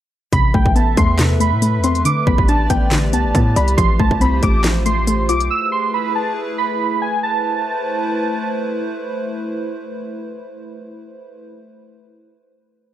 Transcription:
0.33 0.53 A1 loud
0.33 1.18 C3 medium
0.33 3.74 A3 medium
0.33 2.04 A4 medium
0.33 3.74 B4 medium
0.33 2.04 E5 medium
0.33 0.50 B5 loud
0.33 kick loud
0.33 closed hi-hat medium
0.54 0.65 A1 loud
0.54 0.96 A3 medium
0.54 0.72 G5 medium
0.54 kick loud
0.66 0.96 A1 loud
0.66 kick medium
0.75 1.84 B3 medium
0.75 0.93 A5 medium
0.75 closed hi-hat medium
0.97 1.53 E2 loud
0.97 1.39 A3 medium
0.97 1.15 C6 medium
0.97 kick loud
0.97 closed hi-hat medium
1.19 2.06 C3 medium
1.19 snare loud
1.19 clap loud
1.19 closed hi-hat medium
1.40 1.61 A3 medium
1.40 1.81 B5 medium
1.40 closed hi-hat medium
1.52 1.80 A2 loud
1.62 2.05 A3 loud
1.62 closed hi-hat medium
1.79 2.04 E2 loud
1.84 2.05 C4 medium
1.84 2.01 C6 medium
1.84 closed hi-hat medium
1.95 closed hi-hat soft
2.05 2.90 D3 medium
2.05 5.47 G4 medium
2.05 3.76 D5 medium
2.05 2.23 D6 loud
2.05 closed hi-hat medium
2.27 2.38 A1 loud
2.27 2.69 B3 medium
2.27 2.44 B5 medium
2.27 kick loud
2.38 2.69 A1 loud
2.38 kick medium
2.48 3.56 D4 medium
2.48 2.66 A5 medium
2.48 closed hi-hat medium
2.70 3.15 A1 loud
2.70 3.12 B3 medium
2.70 2.87 G5 medium
2.70 kick medium
2.70 closed hi-hat medium
2.91 3.78 D3 medium
2.91 snare loud
2.91 clap loud
2.91 closed hi-hat medium
3.13 3.26 C2 loud
3.13 3.33 B3 medium
3.13 3.54 A5 medium
3.13 closed hi-hat medium
3.25 3.34 A1 loud
3.35 3.55 A2 loud
3.35 3.78 B3 medium
3.35 kick medium
3.35 closed hi-hat medium
3.56 3.77 C2 loud
3.56 3.78 D5 medium
3.56 3.74 B5 medium
3.56 closed hi-hat medium
3.68 closed hi-hat soft
3.77 3.99 A1 loud
3.77 4.64 F3 medium
3.77 5.49 A3 medium
3.77 5.49 F4 medium
3.77 5.49 C5 medium
3.77 3.95 C6 loud
3.77 kick loud
3.77 closed hi-hat loud
4.00 4.10 A1 loud
4.00 4.42 A3 medium
4.00 4.17 A5 medium
4.00 kick medium
4.11 4.41 C2 loud
4.11 kick medium
4.21 5.29 C4 medium
4.21 4.39 B5 medium
4.21 closed hi-hat medium
4.43 5.30 A1 loud
4.43 4.85 A3 medium
4.43 4.61 D6 medium
4.43 kick loud
4.43 closed hi-hat medium
4.64 5.51 F3 medium
4.64 snare loud
4.64 clap loud
4.64 closed hi-hat medium
4.86 5.06 A3 medium
4.86 5.26 C6 medium
4.86 closed hi-hat medium
5.07 5.50 A3 loud
5.07 closed hi-hat medium
5.29 5.50 B1 loud
5.29 5.51 F4 medium
5.29 5.46 D6 medium
5.29 closed hi-hat medium
5.40 closed hi-hat soft
5.50 7.22 A3 medium
5.50 7.22 E4 medium
5.50 7.22 G#4 medium
5.50 7.22 B4 medium
5.50 5.68 E6 loud
5.72 5.90 C6 medium
5.94 6.11 B5 medium
6.15 6.33 A5 medium
6.58 6.99 B5 medium
7.02 7.19 G#5 medium
7.23 11.45 A3 medium
7.23 11.45 E4 medium
7.23 11.45 B4 medium
7.23 11.45 C5 medium
7.23 8.49 A5 medium

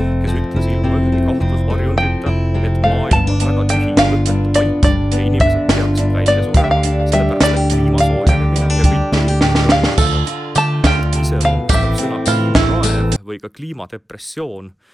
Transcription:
0.00 0.42 F1 medium
0.00 1.36 F2 medium
0.00 1.11 A3 medium
0.00 0.27 C4 medium
0.27 1.97 F3 medium
0.27 0.83 C4 medium
0.54 1.28 F1 medium
0.54 2.25 E4 medium
0.84 1.37 C3 medium
0.84 1.37 C4 medium
1.12 1.37 A3 soft
1.40 2.14 F1 medium
1.40 3.08 F2 medium
1.40 1.96 C4 medium
1.70 2.83 A3 soft
1.97 3.16 F3 medium
1.97 2.54 C4 soft
1.97 2.83 G5 medium
2.26 3.00 F1 medium
2.26 3.12 E4 medium
2.54 3.08 C3 medium
2.54 3.08 C4 medium
2.84 3.09 A3 soft
2.84 3.12 F5 medium
3.11 3.85 G1 medium
3.11 4.25 G2 medium
3.11 3.27 B3 medium
3.11 3.65 A5 medium
3.11 kick medium
3.11 closed hi-hat medium
3.27 3.68 D4 soft
3.40 4.55 B3 soft
3.40 closed hi-hat medium
3.69 5.39 D3 medium
3.69 4.27 D4 soft
3.69 3.98 G5 medium
3.69 closed hi-hat medium
3.96 4.70 G1 medium
3.96 4.81 F4 medium
3.96 4.57 F5 medium
3.96 snare medium
3.96 closed hi-hat medium
4.26 4.80 G2 medium
4.26 4.83 D4 medium
4.26 closed hi-hat medium
4.54 4.80 B3 medium
4.54 4.83 D5 medium
4.54 closed hi-hat medium
4.83 5.57 G1 medium
4.83 5.97 G2 medium
4.83 5.40 D4 medium
4.83 5.37 D5 medium
4.83 kick loud
4.83 closed hi-hat medium
5.12 6.26 B3 medium
5.12 closed hi-hat medium
5.40 6.54 D3 medium
5.40 5.98 D4 medium
5.40 6.29 E5 medium
5.40 kick medium
5.40 closed hi-hat medium
5.68 6.42 G1 medium
5.68 6.52 F4 medium
5.68 snare medium
5.68 closed hi-hat medium
5.97 6.52 G2 medium
5.97 6.84 D4 soft
5.97 closed hi-hat medium
6.26 6.52 B3 medium
6.26 6.57 D5 medium
6.26 closed hi-hat medium
6.54 7.28 D2 medium
6.54 8.27 D3 medium
6.54 7.13 G4 medium
6.54 6.63 F5 medium
6.54 kick loud
6.54 closed hi-hat medium
6.64 6.70 E5 medium
6.71 7.13 F5 medium
6.83 8.00 D4 medium
6.83 closed hi-hat medium
7.12 8.83 G3 medium
7.12 7.41 G4 medium
7.12 7.42 E5 medium
7.12 closed hi-hat medium
7.41 8.14 D2 medium
7.41 7.56 E4 medium
7.41 7.95 D5 medium
7.41 snare medium
7.41 closed hi-hat medium
7.56 7.70 G4 medium
7.70 8.27 A2 medium
7.70 8.24 G4 medium
7.70 closed hi-hat medium
7.98 8.55 D4 medium
7.98 8.28 F5 medium
7.98 closed hi-hat medium
8.27 9.00 D2 medium
8.27 9.97 D3 medium
8.27 8.84 G4 medium
8.27 9.38 G5 medium
8.27 kick loud
8.27 closed hi-hat medium
8.56 8.70 B3 medium
8.56 closed hi-hat medium
8.70 9.69 D4 soft
8.84 9.98 G3 medium
8.84 9.12 G4 medium
8.84 kick medium
8.84 closed hi-hat medium
9.12 9.86 D2 medium
9.12 9.28 E4 medium
9.12 snare soft
9.28 9.41 G4 medium
9.41 9.98 A2 medium
9.41 9.95 G4 medium
9.41 snare medium
9.55 snare medium
9.69 9.95 D4 medium
9.69 10.52 F5 medium
9.69 snare medium
9.84 snare medium
9.98 10.22 D2 medium
9.98 10.83 D3 medium
9.98 10.26 F4 medium
9.98 10.54 A4 medium
9.98 kick loud
9.98 crash medium
9.98 tambourine medium
10.12 tambourine soft
10.27 10.55 F4 medium
10.27 closed hi-hat medium
10.55 10.80 D3 medium
10.55 11.71 A3 medium
10.55 11.67 F4 medium
10.55 10.83 G4 medium
10.55 10.83 A5 medium
10.55 closed hi-hat soft
10.55 tambourine medium
10.84 11.57 D2 medium
10.84 11.12 D3 medium
10.84 11.40 F4 medium
10.84 11.38 G5 medium
10.84 kick medium
10.84 snare medium
10.84 closed hi-hat medium
11.13 11.41 C3 medium
11.13 closed hi-hat medium
11.41 11.69 B2 medium
11.41 closed hi-hat medium
11.41 tambourine soft
11.45 11.72 F5 medium
11.69 11.94 A1 medium
11.69 13.16 A2 medium
11.69 12.25 E3 medium
11.69 12.82 A3 medium
11.69 11.97 C4 soft
11.69 12.25 G4 medium
11.69 kick loud
11.69 closed hi-hat medium
11.69 tambourine medium
11.73 12.26 E4 medium
11.73 12.82 E5 medium
11.83 tambourine soft
11.98 12.52 C4 medium
11.98 closed hi-hat medium
12.26 12.51 A2 medium
12.26 13.16 E3 medium
12.26 13.16 E4 medium
12.26 12.55 F4 medium
12.26 closed hi-hat medium
12.26 tambourine medium
12.54 13.16 A1 medium
12.54 13.11 C4 medium
12.54 13.11 E4 medium
12.54 kick medium
12.54 snare loud
12.54 closed hi-hat medium
12.82 13.16 E2 medium
12.82 13.16 A3 medium
12.82 closed hi-hat medium
12.82 tambourine medium
13.12 13.16 C4 medium
13.12 closed hi-hat medium
13.12 tambourine soft

